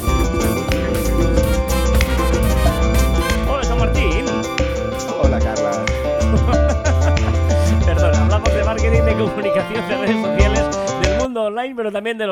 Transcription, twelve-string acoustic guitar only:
0.07 0.22 C3 medium
0.23 0.38 E3 medium
0.40 0.55 A2 loud
0.56 0.70 C3 medium
0.72 0.87 E3 medium
0.88 1.03 A2 medium
1.04 1.19 C3 medium
1.20 1.35 E3 medium
1.37 1.52 A2 medium
1.52 1.67 C3 medium
1.69 1.83 E3 medium
1.85 1.99 A2 medium
2.01 2.16 C3 medium
2.17 2.32 E3 medium
2.33 2.49 A2 medium
2.49 2.64 C3 medium
2.65 2.80 E3 medium
2.81 2.96 A2 medium
2.97 3.12 C3 medium
3.14 3.28 E3 medium
3.30 3.45 A2 medium
3.46 3.61 C3 medium
3.62 3.77 E3 medium
3.78 3.93 A2 medium
3.95 4.09 C3 medium
4.11 4.25 E3 medium
4.27 4.42 A2 loud
4.43 4.58 C3 medium
4.60 4.74 E3 medium
4.76 4.90 A2 medium
4.92 5.06 C3 medium
5.08 5.22 E3 medium
5.24 5.39 A2 medium
5.40 5.54 C3 medium
5.56 5.70 D3 medium
5.72 5.86 A2 medium
5.88 6.03 C3 medium
6.04 6.19 D3 medium
6.20 6.36 A2 medium
6.37 6.51 C3 medium
6.53 6.67 D3 medium
6.69 6.83 A2 medium
6.85 6.99 C3 medium
7.01 7.15 D3 medium
7.17 7.32 A2 loud
7.33 7.48 C3 medium
7.49 7.64 D3 medium
7.65 7.80 A2 medium
7.81 7.96 C3 medium
7.97 8.12 D3 medium
8.13 8.29 A2 loud
8.29 8.44 C3 medium
8.45 8.60 D3 medium
8.62 8.76 A2 medium
8.78 8.93 C3 medium
8.94 9.09 D3 medium
9.10 9.26 A2 loud
9.26 9.41 C3 medium
9.42 9.57 D4 medium
9.59 9.74 F3 medium
9.75 9.89 F3 medium
9.91 10.06 C4 medium
10.07 10.22 A3 loud
10.24 10.39 D3 medium
10.39 10.55 C3 loud
10.56 10.70 D3 medium
10.72 10.86 G3 medium
10.88 11.02 C3 medium
11.04 11.19 D3 medium
11.20 11.25 G3 medium

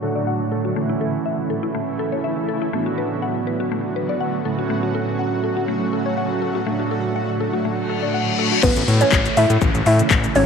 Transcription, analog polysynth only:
0.00 0.72 A2 medium
0.00 0.72 F#3 medium
0.00 0.72 A3 medium
0.00 0.73 D4 medium
0.00 0.73 F#4 medium
0.76 2.69 E3 medium
0.76 2.69 A3 medium
0.76 2.69 C#4 medium
0.76 2.69 E4 medium
2.73 4.42 A2 medium
2.73 4.42 F#3 medium
2.73 4.42 B3 medium
2.73 4.42 D4 medium
2.73 4.42 F#4 medium
4.45 6.62 A2 medium
4.45 6.62 F#3 medium
4.45 6.63 A3 medium
4.45 6.63 C#4 medium
4.45 6.63 F#4 medium
6.66 8.59 A2 medium
6.66 8.59 F#3 medium
6.66 8.59 A3 medium
6.66 8.59 D4 medium
6.66 8.60 F#4 medium
8.63 8.80 C#3 medium
8.63 8.80 E3 medium
8.63 8.80 A3 medium
8.63 8.81 E4 medium
9.01 9.11 C#3 medium
9.01 9.11 E3 medium
9.01 9.11 A3 medium
9.01 9.12 C#4 medium
9.01 9.12 E4 medium
9.26 9.42 C#3 medium
9.26 9.42 E3 medium
9.26 9.42 A3 medium
9.26 9.42 C#4 medium
9.26 9.42 E4 medium
9.62 9.79 C#3 medium
9.62 9.79 E3 medium
9.62 9.79 A3 medium
9.62 9.79 C#4 medium
9.62 9.79 E4 medium
9.99 10.10 C#3 medium
9.99 10.10 E3 medium
9.99 10.10 A3 medium
9.99 10.10 C#4 medium
9.99 10.10 E4 medium
10.24 10.40 C#3 medium
10.24 10.40 E3 medium
10.24 10.40 A3 medium
10.24 10.40 C#4 medium
10.24 10.40 E4 medium

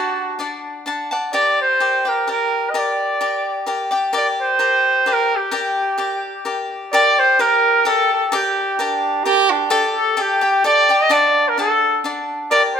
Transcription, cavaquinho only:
0.00 0.38 D4 medium
0.00 0.39 D5 medium
0.00 0.39 F#5 medium
0.00 0.40 A5 medium
0.39 0.85 D4 medium
0.39 0.86 D5 medium
0.39 0.86 F#5 medium
0.39 0.86 A5 soft
0.86 1.11 D4 medium
0.86 1.11 D5 soft
0.86 1.11 F#5 medium
0.86 1.10 A5 medium
1.11 1.33 D5 soft
1.11 1.34 F#5 soft
1.11 1.34 A5 medium
1.33 1.80 G4 medium
1.33 1.80 A#4 medium
1.33 1.81 D5 medium
1.33 1.81 G5 medium
1.80 2.05 G4 medium
1.80 2.06 A#4 soft
1.80 2.04 D5 medium
1.80 2.04 G5 soft
2.05 2.27 G4 soft
2.05 2.27 D5 soft
2.05 2.27 G5 soft
2.27 2.75 G4 soft
2.27 2.74 A#4 soft
2.27 2.75 D5 soft
2.27 2.74 G5 soft
2.74 3.20 G4 medium
2.74 3.20 A#4 medium
2.74 3.21 D5 medium
2.74 3.21 G5 medium
3.21 3.67 G4 medium
3.21 3.66 A#4 medium
3.21 3.67 D5 medium
3.21 3.67 G5 medium
3.66 3.92 G4 medium
3.66 3.91 A#4 soft
3.66 3.90 D5 medium
3.66 3.91 G5 medium
3.91 4.12 G4 soft
3.91 4.13 D5 soft
3.91 4.12 G5 medium
4.13 4.59 G4 medium
4.13 4.59 A#4 medium
4.13 4.60 D5 medium
4.13 4.60 G5 medium
4.59 5.06 G4 medium
4.59 5.06 A#4 medium
4.59 5.07 D5 medium
4.59 5.07 G5 medium
5.06 5.51 G4 medium
5.06 5.51 A#4 soft
5.06 5.53 D5 medium
5.06 5.52 G5 soft
5.51 5.98 G4 medium
5.51 5.97 A#4 medium
5.51 5.99 D5 medium
5.51 5.98 G5 medium
5.98 6.45 G4 medium
5.98 6.45 A#4 medium
5.98 6.46 D5 medium
5.98 6.46 G5 medium
6.45 6.93 G4 medium
6.45 6.92 A#4 medium
6.45 6.94 D5 medium
6.45 6.94 G5 medium
6.93 7.39 G4 medium
6.93 7.38 A#4 medium
6.93 7.40 D5 medium
6.93 7.40 G5 medium
7.39 7.86 G4 medium
7.39 7.84 A#4 medium
7.39 7.86 D5 medium
7.39 7.86 G5 medium
7.85 8.32 G4 medium
7.85 8.31 A#4 medium
7.85 8.33 D5 medium
7.85 8.33 G5 medium
8.32 8.79 G4 medium
8.32 8.78 A#4 medium
8.32 8.80 D5 medium
8.32 8.80 G5 medium
8.79 9.25 G4 medium
8.79 9.24 A#4 medium
8.79 9.27 D5 medium
8.79 9.25 G5 medium
9.25 9.69 G4 medium
9.25 9.70 A#4 medium
9.25 9.71 D5 medium
9.25 9.70 G5 medium
9.70 10.16 G4 medium
9.70 10.16 A4 medium
9.70 10.17 D5 loud
9.70 10.16 G5 medium
10.17 10.42 G4 medium
10.17 10.42 A4 medium
10.17 10.40 D5 medium
10.17 10.41 G5 medium
10.41 10.63 G4 soft
10.41 10.64 D5 medium
10.41 10.64 G5 soft
10.64 10.89 G4 medium
10.64 10.89 A4 medium
10.64 10.88 D5 medium
10.64 10.89 G5 medium
10.89 11.10 G4 soft
10.89 11.09 D5 medium
10.89 11.10 G5 soft
11.09 11.57 D4 medium
11.09 11.58 D5 medium
11.09 11.58 F#5 medium
11.09 11.58 A5 medium
11.58 12.04 D4 medium
11.58 12.05 D5 medium
11.58 12.04 F#5 medium
11.58 12.04 A5 medium
12.04 12.51 D4 medium
12.04 12.51 D5 medium
12.04 12.51 F#5 soft
12.04 12.52 A5 medium
12.51 12.79 G4 medium
12.51 12.79 A#4 medium
12.51 12.79 D5 medium
12.51 12.79 G5 medium

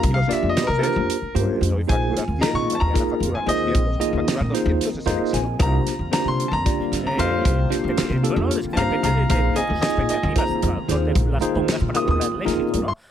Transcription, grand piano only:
0.00 0.12 A#5 medium
0.14 0.30 F5 medium
0.32 0.48 E5 medium
0.49 0.66 D#5 medium
0.67 0.82 A#4 medium
0.79 0.82 A4 medium
0.83 1.34 A#4 medium
1.89 2.40 G#5 medium
2.42 2.54 A#5 medium
2.55 2.81 C#6 medium
2.75 2.79 A5 medium
2.80 3.32 A#5 medium
3.35 3.47 G#5 medium
3.49 4.51 D#5 loud
5.62 6.12 A#5 loud
6.13 6.25 A#5 loud
6.28 6.53 C6 medium
6.48 6.52 A5 medium
6.53 7.04 A#5 medium
7.07 7.18 A#5 medium
7.19 8.20 C5 medium
7.19 8.22 F5 loud
8.73 8.76 A5 medium
8.77 9.02 F5 medium
8.77 9.03 A#5 loud
9.03 9.28 F5 medium
9.03 9.30 A#5 loud
9.30 9.54 F5 medium
9.30 9.56 A#5 medium
9.56 9.80 D#5 medium
9.56 9.81 G#5 medium
9.81 10.06 D#5 medium
9.81 10.08 G#5 medium
10.10 10.34 D#5 medium
10.10 10.35 G#5 medium
10.38 11.39 A#5 medium
11.96 12.07 D#6 medium
12.11 12.85 D#6 medium
12.88 12.94 C6 medium

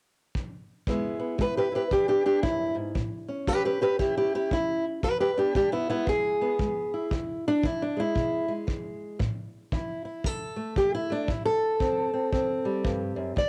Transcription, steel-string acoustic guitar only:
0.87 1.35 E2 medium
0.87 1.37 G#3 soft
0.87 1.18 B3 soft
0.87 1.72 E4 soft
1.20 2.93 B3 soft
1.38 1.87 G#3 medium
1.38 1.57 B4 medium
1.57 1.66 G4 medium
1.57 1.75 B4 medium
1.72 1.91 E4 soft
1.72 1.82 G4 medium
1.72 1.92 B4 medium
1.91 2.39 E2 medium
1.91 2.07 D4 medium
1.91 2.08 G4 medium
2.08 2.25 D4 medium
2.08 2.25 G4 medium
2.26 2.43 D4 medium
2.26 2.43 G4 medium
2.43 2.75 F#2 medium
2.43 2.75 E4 medium
2.75 2.95 G#2 medium
2.95 3.43 A2 medium
3.29 3.80 C#4 soft
3.48 3.96 A3 medium
3.48 3.64 G4 medium
3.48 3.65 B4 medium
3.65 3.81 G4 medium
3.65 3.81 B4 medium
3.81 5.02 C#4 soft
3.81 3.98 G4 medium
3.81 3.99 B4 medium
3.99 4.48 E2 medium
3.99 4.16 E4 medium
3.99 4.17 G4 medium
4.18 4.34 E4 medium
4.18 4.34 G4 medium
4.35 4.52 E4 medium
4.35 4.52 G4 medium
4.52 5.00 A3 medium
4.52 4.84 E4 medium
5.03 5.51 E2 medium
5.03 5.09 G4 medium
5.03 5.20 B4 loud
5.20 5.30 G4 medium
5.20 5.38 B4 medium
5.37 5.71 B3 soft
5.37 5.54 D4 medium
5.37 5.55 G4 medium
5.55 5.88 G#3 medium
5.55 5.72 D4 medium
5.55 5.72 G4 medium
5.72 5.88 B3 medium
5.72 5.89 E4 medium
5.89 6.59 G#3 soft
5.89 6.07 B3 medium
5.89 6.08 E4 loud
6.08 6.56 E2 medium
6.08 7.12 G#4 loud
6.41 7.10 B3 soft
6.60 7.08 G#3 medium
6.94 7.47 E4 soft
7.13 7.60 E2 medium
7.48 7.65 D4 loud
7.63 8.12 E3 medium
7.63 7.82 E4 medium
7.82 7.99 D4 medium
7.97 8.47 G#3 soft
7.97 8.51 E4 loud
8.15 8.64 B2 medium
8.48 9.18 G#3 soft
8.67 9.16 E3 medium
9.19 9.68 A2 medium
9.72 10.21 E3 medium
9.72 10.05 E4 soft
10.05 10.26 E4 soft
10.24 10.73 E2 medium
10.24 10.77 A4 loud
10.56 11.09 A3 soft
10.76 11.25 E3 medium
10.76 10.94 G4 medium
10.95 11.12 E4 loud
11.10 11.27 A3 soft
11.10 11.29 D4 loud
11.28 11.77 A2 medium
11.28 11.45 E4 medium
11.46 13.02 A4 loud
11.80 12.29 E3 medium
11.80 12.12 C4 soft
12.14 12.32 C4 soft
12.32 12.81 E2 medium
12.32 13.35 C4 medium
12.65 13.37 G3 soft
12.84 13.16 G2 medium
13.16 13.36 F#2 medium
13.36 13.49 E2 medium
13.36 13.49 D5 loud

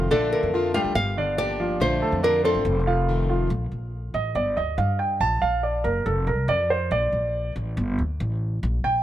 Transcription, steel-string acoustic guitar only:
0.00 0.10 C4 medium
0.00 0.10 F4 medium
0.11 0.52 D3 medium
0.11 0.53 A3 medium
0.11 0.53 D4 medium
0.11 0.53 F4 medium
0.53 0.74 D3 medium
0.53 0.74 A3 medium
0.53 0.74 D4 medium
0.53 0.73 F4 medium
0.74 0.95 A3 medium
0.74 0.95 D4 medium
0.74 0.95 F4 medium
0.96 muted steel-string acoustic guitar stroke medium
1.38 1.79 F3 soft
1.38 1.80 A#3 medium
1.38 1.80 D4 medium
1.38 1.80 G4 medium
1.80 2.22 D3 medium
1.80 2.22 A3 medium
1.80 2.22 D4 medium
1.80 2.23 F4 medium
2.23 2.43 D3 medium
2.23 2.44 A3 medium
2.23 2.44 D4 medium
2.23 2.43 F4 medium
2.44 2.65 A3 medium
2.44 2.65 D4 medium
2.44 2.65 F4 medium
2.66 muted steel-string acoustic guitar stroke medium
3.09 3.50 D#3 medium
3.09 3.50 A3 medium
3.09 3.50 C4 medium
3.09 3.51 F4 medium

